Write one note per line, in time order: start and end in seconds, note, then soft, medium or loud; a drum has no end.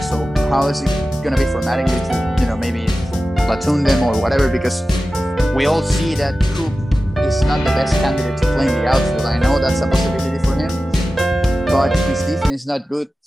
0.00 0.33 A4 medium
0.00 0.38 F#5 medium
0.10 0.31 D2 medium
0.10 0.44 F#3 soft
0.10 0.44 A3 soft
0.10 0.44 D4 soft
0.10 closed hi-hat medium
0.10 floor tom medium
0.24 floor tom medium
0.35 0.57 D2 medium
0.35 0.83 F#4 medium
0.35 0.84 D5 medium
0.35 kick medium
0.35 closed hi-hat medium
0.61 0.82 D2 medium
0.61 closed hi-hat medium
0.85 1.07 D2 medium
0.85 1.33 F#4 medium
0.85 1.38 D5 medium
0.85 kick medium
0.85 snare medium
0.85 closed hi-hat medium
0.99 floor tom medium
1.12 1.32 D2 medium
1.12 closed hi-hat medium
1.12 floor tom soft
1.35 1.58 E2 medium
1.35 1.72 E4 medium
1.35 1.75 C5 medium
1.35 kick loud
1.35 closed hi-hat medium
1.62 1.83 E2 medium
1.62 closed hi-hat medium
1.72 1.80 G4 medium
1.72 1.77 E5 medium
1.86 2.08 E2 medium
1.86 2.11 A4 medium
1.86 2.12 E5 medium
1.86 kick loud
1.86 snare medium
1.86 closed hi-hat medium
2.10 2.33 E2 medium
2.10 2.83 E3 soft
2.10 2.84 A3 soft
2.10 2.84 C4 medium
2.10 2.84 A4 medium
2.10 2.83 F#5 medium
2.10 closed hi-hat medium
2.10 floor tom medium
2.25 floor tom medium
2.37 2.58 E2 medium
2.37 kick medium
2.37 closed hi-hat medium
2.62 2.84 E2 medium
2.62 closed hi-hat medium
2.87 3.09 E2 medium
2.87 kick medium
2.87 snare medium
2.87 closed hi-hat medium
3.01 floor tom medium
3.12 3.55 F2 medium
3.12 3.46 F3 medium
3.12 3.46 A3 soft
3.12 3.46 C4 medium
3.12 closed hi-hat medium
3.12 floor tom soft
3.36 3.86 A4 medium
3.36 3.89 F5 loud
3.36 kick loud
3.36 closed hi-hat medium
3.63 3.84 F2 medium
3.63 closed hi-hat medium
3.85 4.09 F2 medium
3.85 4.36 F4 medium
3.85 4.34 D5 medium
3.85 kick medium
3.85 snare loud
3.85 closed hi-hat medium
4.13 4.35 F2 medium
4.13 closed hi-hat medium
4.13 floor tom medium
4.26 floor tom medium
4.35 4.60 F2 medium
4.35 4.86 F4 medium
4.35 4.84 C5 medium
4.35 kick medium
4.35 closed hi-hat medium
4.64 4.85 F2 medium
4.64 closed hi-hat medium
4.89 5.10 F2 medium
4.89 kick loud
4.89 snare medium
4.89 closed hi-hat medium
5.12 5.36 F2 medium
5.12 5.38 C4 medium
5.12 5.40 A4 medium
5.12 closed hi-hat medium
5.12 floor tom soft
5.37 5.60 G1 medium
5.37 6.37 D4 medium
5.37 6.36 B4 loud
5.37 kick medium
5.37 closed hi-hat medium
5.64 5.86 G1 medium
5.64 5.98 D3 soft
5.64 5.99 G3 soft
5.64 5.99 B3 soft
5.64 closed hi-hat medium
5.90 6.11 G1 medium
5.90 kick medium
5.90 snare loud
5.90 closed hi-hat medium
6.15 6.36 G1 medium
6.15 closed hi-hat medium
6.15 floor tom medium
6.28 floor tom medium
6.41 6.62 G1 medium
6.41 kick medium
6.41 snare soft
6.53 snare soft
6.66 6.87 G1 medium
6.66 high tom medium
6.79 high tom medium
6.92 7.12 G1 medium
6.92 kick medium
6.92 mid tom medium
7.04 mid tom medium
7.16 7.37 G1 medium
7.16 7.64 F#4 medium
7.16 7.68 D5 medium
7.16 floor tom medium
7.30 floor tom medium
7.41 7.63 D2 medium
7.41 9.39 F#3 medium
7.41 9.39 A3 medium
7.41 8.42 D4 medium
7.41 kick loud
7.41 crash loud
7.66 7.88 D2 loud
7.66 7.91 G4 medium
7.66 7.92 E5 loud
7.66 closed hi-hat medium
7.66 floor tom medium
7.91 8.13 D2 loud
7.91 8.39 F#4 medium
7.91 8.44 D5 medium
7.91 kick loud
7.91 snare loud
7.91 closed hi-hat loud
8.17 8.38 D2 loud
8.17 closed hi-hat medium
8.42 8.63 D2 loud
8.42 8.67 D4 medium
8.42 8.68 B4 loud
8.42 kick loud
8.42 closed hi-hat medium
8.67 8.88 D2 loud
8.67 8.92 E4 medium
8.67 8.91 C5 medium
8.67 closed hi-hat medium
8.92 9.14 D2 loud
8.92 9.40 F#4 medium
8.92 9.44 D5 medium
8.92 kick loud
8.92 snare loud
8.92 closed hi-hat medium
9.18 9.39 D2 loud
9.18 closed hi-hat medium
9.31 floor tom medium
9.41 9.64 E2 loud
9.41 9.67 E4 medium
9.41 9.64 C5 loud
9.41 kick loud
9.41 closed hi-hat medium
9.66 9.89 E2 medium
9.66 10.01 E3 medium
9.66 10.01 A3 medium
9.66 10.02 C4 medium
9.66 9.92 E4 medium
9.66 9.93 C5 medium
9.66 closed hi-hat medium
9.66 floor tom medium
9.91 10.15 E2 loud
9.91 10.65 A4 medium
9.91 10.64 E5 medium
9.91 kick loud
9.91 snare loud
9.91 closed hi-hat loud
10.19 10.39 E2 loud
10.19 closed hi-hat medium
10.43 10.65 E2 medium
10.43 10.66 E3 medium
10.43 10.67 A3 soft
10.43 10.67 C4 medium
10.43 kick loud
10.43 closed hi-hat medium
10.68 10.89 E2 loud
10.68 closed hi-hat medium
10.93 11.15 E2 loud
10.93 kick loud
10.93 snare loud
10.93 closed hi-hat medium
11.17 11.61 F2 loud
11.17 11.67 F4 medium
11.17 11.71 C5 loud
11.17 closed hi-hat medium
11.32 floor tom medium
11.43 12.16 F3 medium
11.43 12.16 A3 soft
11.43 12.17 C4 medium
11.43 kick loud
11.43 closed hi-hat medium
11.67 11.90 F2 loud
11.67 11.93 F4 medium
11.67 11.95 D5 loud
11.67 closed hi-hat medium
11.67 floor tom medium
11.91 12.16 F2 medium
11.91 12.42 F4 medium
11.91 12.45 C5 loud
11.91 kick loud
11.91 snare loud
11.95 closed hi-hat loud
12.19 12.41 F2 loud
12.19 closed hi-hat medium
12.41 12.50 F2 loud
12.41 12.50 C4 medium
12.41 12.50 A4 loud
12.41 kick loud
12.41 closed hi-hat medium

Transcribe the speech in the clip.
So how is it going to be for Mattingly to, you know, maybe platoon them or whatever? Because we all see that Coop is not the best candidate to play in the outfield. I know that's a possibility for him, but his defense is not good